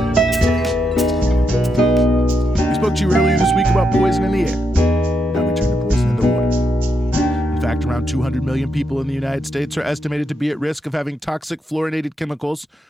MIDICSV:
0, 0, Header, 1, 5, 480
1, 0, Start_track
1, 0, Tempo, 537634
1, 372, Time_signature, 4, 2, 24, 8
1, 3253, Tempo, 566038
1, 5173, Tempo, 612245
1, 6133, Tempo, 631579
1, 9706, End_track
2, 0, Start_track
2, 0, Title_t, "Nylon-string guitar"
2, 0, Program_c, 0, 24
2, 0, Note_on_c, 0, 74, 60
2, 142, Note_off_c, 0, 74, 0
2, 150, Note_on_c, 0, 76, 81
2, 824, Note_off_c, 0, 76, 0
2, 1367, Note_on_c, 0, 71, 51
2, 1581, Note_off_c, 0, 71, 0
2, 1595, Note_on_c, 0, 75, 73
2, 2265, Note_off_c, 0, 75, 0
2, 2813, Note_on_c, 0, 77, 73
2, 3025, Note_off_c, 0, 77, 0
2, 3040, Note_on_c, 0, 79, 75
2, 3699, Note_off_c, 0, 79, 0
2, 9706, End_track
3, 0, Start_track
3, 0, Title_t, "Nylon-string guitar"
3, 0, Program_c, 1, 24
3, 0, Note_on_c, 1, 46, 51
3, 0, Note_on_c, 1, 58, 58
3, 0, Note_on_c, 1, 62, 58
3, 0, Note_on_c, 1, 67, 60
3, 335, Note_off_c, 1, 58, 0
3, 338, Note_off_c, 1, 62, 0
3, 339, Note_off_c, 1, 67, 0
3, 347, Note_off_c, 1, 46, 0
3, 372, Note_on_c, 1, 52, 43
3, 374, Note_on_c, 1, 59, 49
3, 381, Note_on_c, 1, 68, 53
3, 812, Note_off_c, 1, 59, 0
3, 817, Note_off_c, 1, 68, 0
3, 855, Note_on_c, 1, 59, 46
3, 860, Note_on_c, 1, 63, 48
3, 863, Note_on_c, 1, 68, 49
3, 1306, Note_off_c, 1, 52, 0
3, 1332, Note_on_c, 1, 47, 48
3, 1533, Note_off_c, 1, 59, 0
3, 1535, Note_off_c, 1, 63, 0
3, 1537, Note_off_c, 1, 68, 0
3, 1582, Note_on_c, 1, 59, 57
3, 1585, Note_on_c, 1, 63, 60
3, 1589, Note_on_c, 1, 68, 65
3, 2255, Note_off_c, 1, 59, 0
3, 2257, Note_off_c, 1, 63, 0
3, 2259, Note_off_c, 1, 68, 0
3, 2264, Note_off_c, 1, 47, 0
3, 2302, Note_on_c, 1, 51, 49
3, 2306, Note_on_c, 1, 62, 47
3, 2309, Note_on_c, 1, 58, 46
3, 2311, Note_on_c, 1, 67, 46
3, 2606, Note_off_c, 1, 58, 0
3, 2606, Note_off_c, 1, 62, 0
3, 2607, Note_off_c, 1, 67, 0
3, 2774, Note_on_c, 1, 58, 50
3, 2775, Note_on_c, 1, 62, 43
3, 2780, Note_on_c, 1, 67, 51
3, 3236, Note_off_c, 1, 51, 0
3, 3257, Note_on_c, 1, 46, 49
3, 3450, Note_off_c, 1, 62, 0
3, 3451, Note_off_c, 1, 58, 0
3, 3453, Note_off_c, 1, 67, 0
3, 3494, Note_on_c, 1, 58, 56
3, 3502, Note_on_c, 1, 62, 57
3, 3506, Note_on_c, 1, 67, 64
3, 4159, Note_off_c, 1, 58, 0
3, 4163, Note_off_c, 1, 62, 0
3, 4165, Note_off_c, 1, 67, 0
3, 4171, Note_off_c, 1, 46, 0
3, 4202, Note_on_c, 1, 52, 44
3, 4208, Note_on_c, 1, 59, 43
3, 4208, Note_on_c, 1, 63, 41
3, 4212, Note_on_c, 1, 68, 49
3, 4644, Note_off_c, 1, 63, 0
3, 4645, Note_off_c, 1, 59, 0
3, 4648, Note_off_c, 1, 68, 0
3, 4695, Note_on_c, 1, 59, 42
3, 4695, Note_on_c, 1, 63, 45
3, 4698, Note_on_c, 1, 68, 48
3, 5154, Note_off_c, 1, 52, 0
3, 5178, Note_off_c, 1, 63, 0
3, 5179, Note_off_c, 1, 59, 0
3, 5180, Note_off_c, 1, 68, 0
3, 5185, Note_on_c, 1, 47, 47
3, 5418, Note_on_c, 1, 59, 56
3, 5422, Note_on_c, 1, 63, 50
3, 5425, Note_on_c, 1, 68, 53
3, 6098, Note_off_c, 1, 59, 0
3, 6101, Note_off_c, 1, 63, 0
3, 6101, Note_off_c, 1, 68, 0
3, 6114, Note_off_c, 1, 47, 0
3, 6125, Note_on_c, 1, 51, 45
3, 6140, Note_on_c, 1, 58, 53
3, 6157, Note_on_c, 1, 62, 55
3, 6168, Note_on_c, 1, 67, 56
3, 8786, Note_off_c, 1, 51, 0
3, 8800, Note_off_c, 1, 58, 0
3, 8817, Note_off_c, 1, 62, 0
3, 8828, Note_off_c, 1, 67, 0
3, 9706, End_track
4, 0, Start_track
4, 0, Title_t, "Upright bass"
4, 0, Program_c, 2, 32
4, 0, Note_on_c, 2, 34, 72
4, 337, Note_off_c, 2, 34, 0
4, 368, Note_on_c, 2, 40, 85
4, 1052, Note_off_c, 2, 40, 0
4, 1089, Note_on_c, 2, 35, 72
4, 1312, Note_off_c, 2, 35, 0
4, 1327, Note_on_c, 2, 35, 74
4, 1551, Note_off_c, 2, 35, 0
4, 1560, Note_on_c, 2, 35, 69
4, 2247, Note_off_c, 2, 35, 0
4, 2279, Note_on_c, 2, 39, 85
4, 2970, Note_off_c, 2, 39, 0
4, 3012, Note_on_c, 2, 34, 72
4, 3237, Note_off_c, 2, 34, 0
4, 3253, Note_on_c, 2, 34, 71
4, 3468, Note_off_c, 2, 34, 0
4, 3484, Note_on_c, 2, 34, 72
4, 4159, Note_off_c, 2, 34, 0
4, 4197, Note_on_c, 2, 40, 87
4, 4892, Note_off_c, 2, 40, 0
4, 4924, Note_on_c, 2, 35, 71
4, 5156, Note_off_c, 2, 35, 0
4, 5169, Note_on_c, 2, 35, 70
4, 5389, Note_off_c, 2, 35, 0
4, 5408, Note_on_c, 2, 35, 71
4, 6101, Note_off_c, 2, 35, 0
4, 6138, Note_on_c, 2, 39, 72
4, 8433, Note_off_c, 2, 39, 0
4, 9706, End_track
5, 0, Start_track
5, 0, Title_t, "Drums"
5, 134, Note_on_c, 9, 82, 57
5, 223, Note_off_c, 9, 82, 0
5, 370, Note_on_c, 9, 82, 56
5, 459, Note_off_c, 9, 82, 0
5, 611, Note_on_c, 9, 82, 23
5, 700, Note_off_c, 9, 82, 0
5, 1087, Note_on_c, 9, 82, 53
5, 1176, Note_off_c, 9, 82, 0
5, 1324, Note_on_c, 9, 82, 57
5, 1414, Note_off_c, 9, 82, 0
5, 1566, Note_on_c, 9, 82, 21
5, 1656, Note_off_c, 9, 82, 0
5, 2043, Note_on_c, 9, 82, 57
5, 2133, Note_off_c, 9, 82, 0
5, 2287, Note_on_c, 9, 82, 55
5, 2376, Note_off_c, 9, 82, 0
5, 2530, Note_on_c, 9, 82, 22
5, 2619, Note_off_c, 9, 82, 0
5, 2771, Note_on_c, 9, 82, 47
5, 2860, Note_off_c, 9, 82, 0
5, 3013, Note_on_c, 9, 82, 53
5, 3102, Note_off_c, 9, 82, 0
5, 3259, Note_on_c, 9, 82, 52
5, 3343, Note_off_c, 9, 82, 0
5, 3491, Note_on_c, 9, 82, 22
5, 3576, Note_off_c, 9, 82, 0
5, 3954, Note_on_c, 9, 82, 54
5, 4038, Note_off_c, 9, 82, 0
5, 4191, Note_on_c, 9, 82, 56
5, 4276, Note_off_c, 9, 82, 0
5, 4434, Note_on_c, 9, 82, 21
5, 4519, Note_off_c, 9, 82, 0
5, 4923, Note_on_c, 9, 82, 52
5, 5008, Note_off_c, 9, 82, 0
5, 5172, Note_on_c, 9, 82, 50
5, 5250, Note_off_c, 9, 82, 0
5, 5407, Note_on_c, 9, 82, 19
5, 5486, Note_off_c, 9, 82, 0
5, 5650, Note_on_c, 9, 82, 46
5, 5728, Note_off_c, 9, 82, 0
5, 5887, Note_on_c, 9, 82, 56
5, 5965, Note_off_c, 9, 82, 0
5, 6134, Note_on_c, 9, 82, 74
5, 6210, Note_off_c, 9, 82, 0
5, 9706, End_track
0, 0, End_of_file